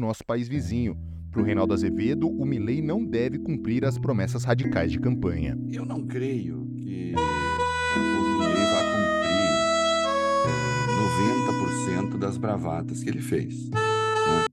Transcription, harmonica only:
7.17 7.54 B4 medium
7.58 8.43 B4 medium
8.41 8.48 E5 medium
8.46 8.57 D#5 medium
8.55 8.83 E5 medium
8.82 9.25 D#5 medium
9.23 10.08 E5 medium
10.06 10.48 C#5 medium
10.47 10.86 B4 medium
10.88 12.05 B4 medium
13.75 14.11 A4 medium
14.15 14.47 A4 medium

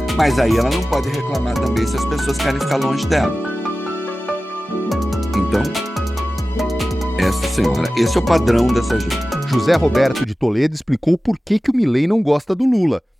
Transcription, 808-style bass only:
0.09 0.19 B1 loud
0.19 0.50 B1 loud
0.51 1.05 B1 loud
1.03 1.33 B2 loud
1.35 1.55 B1 loud
1.56 1.76 C#2 loud
1.77 2.57 B1 loud
2.61 2.81 C#3 loud
3.03 3.23 D2 loud
4.92 5.12 C#2 loud
5.12 5.63 C#2 loud
5.96 6.37 C#2 loud
6.38 6.79 B1 loud
6.80 6.90 B1 loud
6.91 7.21 B1 loud
7.22 7.76 B1 loud
7.75 8.05 B2 loud
8.06 8.26 B1 loud
8.27 8.47 C#2 loud
8.48 9.29 B1 loud
9.32 9.52 C#3 loud
9.74 9.94 D2 loud

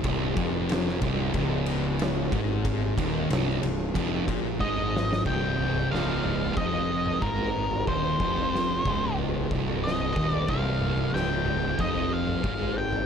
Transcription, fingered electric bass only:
0.05 0.35 C1 medium
0.37 0.98 F1 loud
1.02 1.32 C1 loud
1.34 2.28 C#1 loud
2.32 2.93 G#1 loud
2.98 3.28 D#1 loud
3.30 3.60 C1 loud
3.62 3.93 C1 medium
3.96 4.26 F1 loud
4.28 4.58 A#1 medium
4.61 5.22 G#1 medium
5.26 5.87 C1 medium
5.92 6.53 C#1 medium
6.57 7.18 F1 loud
7.22 7.83 G#1 loud
7.87 8.18 D#1 medium
8.20 8.81 F1 medium
8.86 9.47 C#1 loud
9.51 10.12 C1 medium
10.16 10.46 D#1 loud
10.49 11.10 C1 medium
11.13 11.75 C#1 medium
11.79 12.40 F1 loud
12.44 13.05 G#1 medium

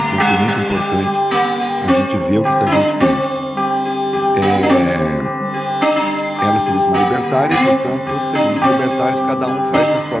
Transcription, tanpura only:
0.00 1.69 G2 medium
0.00 2.31 D3 medium
0.00 0.46 G3 medium
0.46 1.07 G3 medium
1.07 2.94 G3 soft
1.69 4.15 G2 soft
2.31 4.77 D3 medium
2.94 3.55 G3 medium
3.55 5.40 G3 medium
4.15 6.62 G2 soft
4.78 7.24 D3 medium
5.40 6.01 G3 medium
6.01 7.85 G3 medium
6.62 9.06 G2 medium
7.25 9.68 D3 soft
7.85 8.47 G3 medium
8.47 10.19 G3 medium
9.06 10.19 G2 medium
9.68 10.19 D3 medium

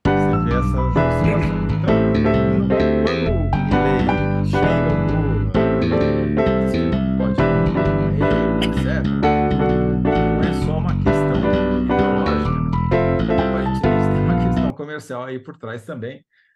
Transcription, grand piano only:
0.05 0.74 G2 medium
0.05 0.30 D4 medium
0.05 0.31 G4 medium
0.05 0.31 B4 medium
0.05 0.32 F#5 medium
0.33 0.50 E6 medium
0.51 0.76 D6 medium
0.78 1.21 B5 medium
0.96 1.65 E3 medium
0.96 1.72 D4 medium
0.96 1.73 G#4 medium
0.96 1.73 B4 medium
0.96 1.73 E5 medium
1.87 2.57 A2 medium
1.87 2.13 C4 medium
1.87 2.13 G4 medium
1.87 2.13 A4 medium
1.87 2.14 E5 medium
2.24 2.54 C4 medium
2.24 2.54 G4 medium
2.24 2.54 A4 medium
2.24 2.55 E5 medium
2.70 3.25 C4 medium
2.70 3.25 G4 medium
2.70 3.26 A4 medium
2.70 2.75 D#5 medium
2.77 3.25 E5 medium
3.26 3.51 E5 medium
3.53 3.96 G5 medium
3.71 4.40 G2 medium
3.71 3.96 D4 medium
3.71 3.97 G4 medium
3.71 3.97 B4 medium
3.71 3.97 F#5 medium
4.07 4.37 D4 medium
4.07 4.37 G4 medium
4.07 4.38 B4 medium
4.07 4.38 G5 medium
4.53 4.61 D4 medium
4.53 4.63 G4 medium
4.53 4.62 B4 medium
4.53 4.64 F#5 medium
4.62 5.32 E3 medium
4.62 5.39 D4 medium
4.62 5.39 G#4 medium
4.62 5.40 B4 medium
4.62 4.70 D#5 medium
4.70 5.43 E5 medium
5.55 6.24 A2 medium
5.55 5.80 C4 medium
5.55 5.80 G4 medium
5.55 5.81 A4 medium
5.55 5.81 E5 medium
5.91 6.21 C4 medium
5.91 6.21 G4 medium
5.91 6.21 A4 medium
5.91 6.22 D5 medium
6.37 6.92 C4 medium
6.37 6.92 G4 medium
6.37 6.93 A4 medium
6.37 6.91 E5 medium
6.93 7.18 E5 medium
7.20 7.63 C5 medium
7.38 8.08 E3 medium
7.38 7.64 D4 medium
7.38 7.64 G4 medium
7.38 7.64 B4 medium
7.38 7.65 E5 medium
7.75 8.05 D4 medium
7.75 8.05 G4 medium
7.75 8.06 B4 medium
7.75 8.06 E5 medium
8.21 8.77 D4 medium
8.21 8.77 G4 medium
8.21 8.77 B4 medium
8.21 8.78 E5 medium
9.22 9.92 D3 medium
9.22 9.48 D4 medium
9.22 9.48 F#4 medium
9.22 9.49 A4 medium
9.22 9.49 F#5 medium
9.59 9.89 D4 medium
9.59 9.89 F#4 medium
9.59 9.90 A4 medium
9.59 9.90 F#5 medium
10.05 10.61 D4 medium
10.05 10.61 F#4 medium
10.05 10.62 A4 medium
10.05 10.10 E5 medium
10.12 10.64 F#5 medium
11.06 11.76 G2 medium
11.06 11.32 D4 medium
11.06 11.32 G4 medium
11.06 11.32 B4 medium
11.06 11.33 E5 medium
11.43 11.73 D4 medium
11.43 11.74 G4 medium
11.43 11.74 B4 medium
11.43 11.74 D5 medium
11.89 12.45 D4 medium
11.89 12.45 G4 medium
11.89 12.46 B4 medium
11.89 12.46 F#5 medium
12.28 12.45 E6 medium
12.45 12.71 D6 medium
12.73 13.17 B5 medium
12.91 13.17 C4 medium
12.91 13.17 F4 medium
12.91 13.18 A4 medium
12.91 13.18 E5 medium
13.28 13.58 C4 medium
13.28 13.58 F4 medium
13.28 13.59 A4 medium
13.28 13.59 E5 medium
13.39 13.64 G5 medium
13.66 14.09 A5 medium
13.83 14.53 G2 medium
13.83 14.60 B3 medium
13.83 14.61 F4 medium
13.83 14.61 A4 medium
13.83 14.30 E5 medium
14.29 14.55 F5 medium
14.57 14.70 E5 medium

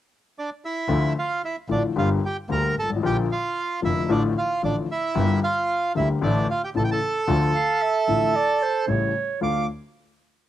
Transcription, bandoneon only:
0.38 0.50 D4 medium
0.38 0.50 D5 medium
0.65 1.13 E4 medium
0.65 1.13 E5 medium
1.19 1.42 F4 medium
1.19 1.42 F5 medium
1.45 1.56 E4 soft
1.45 1.56 E5 medium
1.72 1.83 D4 medium
1.72 1.83 D5 medium
1.98 2.10 F4 medium
1.98 2.10 F5 medium
2.26 2.37 G4 medium
2.26 2.37 G5 medium
2.52 2.75 A#4 medium
2.52 2.75 A#5 medium
2.79 2.90 A4 medium
2.79 2.91 A5 medium
3.06 3.17 G4 medium
3.06 3.17 G5 medium
3.32 3.80 F4 medium
3.32 3.80 F5 medium
3.85 4.09 E4 medium
3.85 4.11 E5 medium
4.11 4.23 D4 medium
4.11 4.23 D5 medium
4.38 4.62 F4 medium
4.38 4.62 F5 medium
4.65 4.76 D4 soft
4.65 4.76 D5 medium
4.92 5.40 E4 medium
4.92 5.40 E5 medium
5.44 5.93 F4 medium
5.44 5.92 F5 medium
5.97 6.09 E4 medium
5.97 6.08 E5 medium
6.23 6.47 D4 medium
6.23 6.47 D5 medium
6.50 6.62 F4 soft
6.50 6.62 F5 medium
6.64 6.70 G4 soft
6.64 6.70 G5 medium
6.77 6.83 A4 medium
6.77 6.82 A5 medium
6.84 6.90 G5 medium
6.91 8.86 A4 medium
6.91 8.85 A5 medium
9.43 9.67 D6 medium

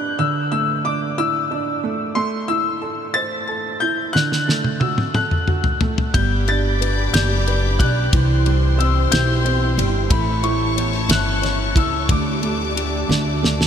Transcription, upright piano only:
0.00 0.16 G3 medium
0.00 0.20 D4 medium
0.00 0.21 B4 medium
0.00 0.16 D5 medium
0.19 2.12 D3 medium
0.52 1.79 A3 medium
0.85 1.49 D4 medium
1.18 2.13 E4 medium
1.51 2.14 D4 medium
1.84 2.15 A3 medium
2.16 4.10 A3 medium
2.49 3.77 E4 medium
2.82 3.47 A4 medium
3.16 4.12 C5 medium
3.48 4.13 A4 medium
3.82 4.14 E4 medium
4.15 6.10 D3 medium
4.48 5.77 A3 medium
4.82 5.46 F#4 soft
5.15 6.11 A4 medium
5.47 6.12 F#4 medium
5.81 6.13 A3 medium
6.15 8.10 G3 medium
6.48 7.77 D4 medium
6.81 7.46 B4 medium
7.14 8.11 D5 medium
7.48 8.12 B4 medium
7.81 8.12 D4 medium
8.13 10.07 E3 medium
8.46 9.74 G3 medium
8.78 9.43 C4 medium
9.11 10.07 E4 medium
9.45 10.09 C4 medium
9.78 10.10 G3 medium
10.10 12.05 A3 medium
10.43 11.72 E4 medium
10.76 11.41 C#5 medium
11.09 12.06 E5 medium
11.42 12.07 C#5 medium
11.75 12.08 E4 medium
12.09 13.06 D3 medium
12.42 13.07 A3 medium
12.76 13.08 G4 medium
13.09 13.66 D3 medium
13.43 13.66 A3 medium

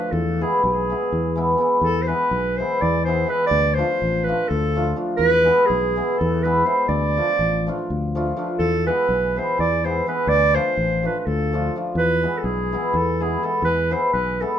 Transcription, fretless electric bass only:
0.13 0.43 E2 medium
0.64 0.93 B1 medium
1.13 1.54 E2 medium
1.82 2.12 E2 medium
2.31 2.62 B1 medium
2.82 3.24 E2 medium
3.51 3.81 D2 loud
4.02 4.32 A1 medium
4.51 4.92 D2 medium
5.19 5.50 E2 medium
5.70 6.00 B1 medium
6.21 6.62 E2 medium
6.89 7.19 D2 loud
7.39 7.69 A1 medium
7.90 8.31 D2 medium
8.59 8.89 E2 medium
9.09 9.39 B1 medium
9.59 10.00 E2 medium
10.27 10.57 D2 medium
10.77 11.07 A1 medium
11.27 11.68 D2 medium
11.95 12.25 E2 medium
12.44 12.75 B1 medium
12.94 13.36 E2 medium
13.62 13.93 E2 medium
14.14 14.44 B1 medium

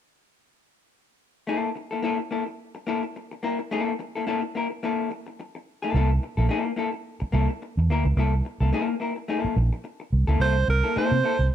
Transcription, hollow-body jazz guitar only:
1.47 1.68 A#3 medium
1.47 1.69 E4 medium
1.47 1.69 A4 medium
1.75 muted hollow-body jazz guitar stroke soft
1.91 2.01 A#3 soft
1.91 2.01 E4 medium
1.91 2.00 A4 medium
2.02 2.18 A#3 medium
2.02 2.18 E4 medium
2.02 2.18 A4 medium
2.19 muted hollow-body jazz guitar stroke soft
2.31 2.42 A#3 medium
2.31 2.43 E4 medium
2.31 2.43 A4 medium
2.46 muted hollow-body jazz guitar stroke soft
2.75 muted hollow-body jazz guitar stroke medium
2.87 3.02 A#3 medium
2.87 3.02 E4 medium
2.87 3.02 A4 medium
3.03 muted hollow-body jazz guitar stroke soft
3.16 muted hollow-body jazz guitar stroke soft
3.31 muted hollow-body jazz guitar stroke soft
3.43 3.58 A#3 medium
3.43 3.58 E4 medium
3.43 3.58 A#4 medium
3.59 muted hollow-body jazz guitar stroke soft
3.71 3.92 A#3 medium
3.71 3.92 E4 medium
3.71 3.93 A4 loud
3.99 muted hollow-body jazz guitar stroke soft
4.15 4.25 A#3 soft
4.15 4.24 E4 medium
4.15 4.24 A4 medium
4.27 4.41 A#3 medium
4.27 4.42 E4 medium
4.27 4.41 A4 medium
4.42 muted hollow-body jazz guitar stroke soft
4.55 4.66 A#3 medium
4.55 4.67 E4 medium
4.55 4.67 A#4 medium
4.70 muted hollow-body jazz guitar stroke soft
4.83 5.08 A#3 medium
4.83 5.09 E4 medium
4.83 5.09 A4 medium
5.11 muted hollow-body jazz guitar stroke soft
5.27 muted hollow-body jazz guitar stroke soft
5.40 muted hollow-body jazz guitar stroke soft
5.55 muted hollow-body jazz guitar stroke soft
5.82 5.94 A#3 medium
5.82 5.95 E4 medium
5.82 5.96 A4 medium
5.95 6.09 A#3 medium
5.95 6.10 E4 medium
5.95 6.10 A4 medium
6.23 muted hollow-body jazz guitar stroke soft
6.37 6.48 A#3 soft
6.37 6.47 E4 medium
6.37 6.46 A4 medium
6.49 6.70 A#3 medium
6.49 6.65 E4 medium
6.49 6.64 A4 medium
6.65 muted hollow-body jazz guitar stroke soft
6.76 6.88 A#3 medium
6.76 6.89 E4 medium
6.76 6.90 A4 medium
6.93 muted hollow-body jazz guitar stroke soft
7.20 muted hollow-body jazz guitar stroke medium
7.32 7.48 A#3 medium
7.32 7.48 E4 medium
7.32 7.48 A4 medium
7.49 muted hollow-body jazz guitar stroke soft
7.62 muted hollow-body jazz guitar stroke soft
7.79 muted hollow-body jazz guitar stroke soft
7.90 8.04 A#3 medium
7.90 8.05 E4 medium
7.90 8.05 A#4 medium
8.05 muted hollow-body jazz guitar stroke soft
8.17 8.32 A#3 medium
8.17 8.32 E4 medium
8.17 8.33 A4 medium
8.45 muted hollow-body jazz guitar stroke soft
8.60 8.70 A#3 soft
8.60 8.70 E4 medium
8.60 8.69 A4 medium
8.73 8.93 A#3 medium
8.73 8.88 E4 medium
8.73 8.86 A4 medium
8.87 muted hollow-body jazz guitar stroke soft
9.00 9.12 A#3 medium
9.00 9.12 E4 medium
9.00 9.13 A#4 medium
9.16 muted hollow-body jazz guitar stroke soft
9.28 9.39 A3 medium
9.28 9.40 D#4 medium
9.28 9.55 A4 medium
9.39 9.54 A#3 medium
9.39 9.55 E4 medium
9.57 muted hollow-body jazz guitar stroke soft
9.73 muted hollow-body jazz guitar stroke soft
9.84 muted hollow-body jazz guitar stroke soft
10.00 muted hollow-body jazz guitar stroke soft
10.27 10.39 A#3 medium
10.27 10.40 E4 medium
10.27 10.39 A4 medium
10.40 10.55 A#3 medium
10.40 10.55 E4 medium
10.40 10.55 A4 medium
10.68 muted hollow-body jazz guitar stroke soft
10.84 10.93 A#3 soft
10.84 10.93 E4 soft
10.84 10.92 A4 medium
10.96 11.16 A#3 medium
10.96 11.11 E4 medium
10.96 11.10 A4 medium
11.11 muted hollow-body jazz guitar stroke soft
11.24 11.35 A#3 medium
11.24 11.35 E4 medium
11.24 11.36 A4 medium
11.40 muted hollow-body jazz guitar stroke soft

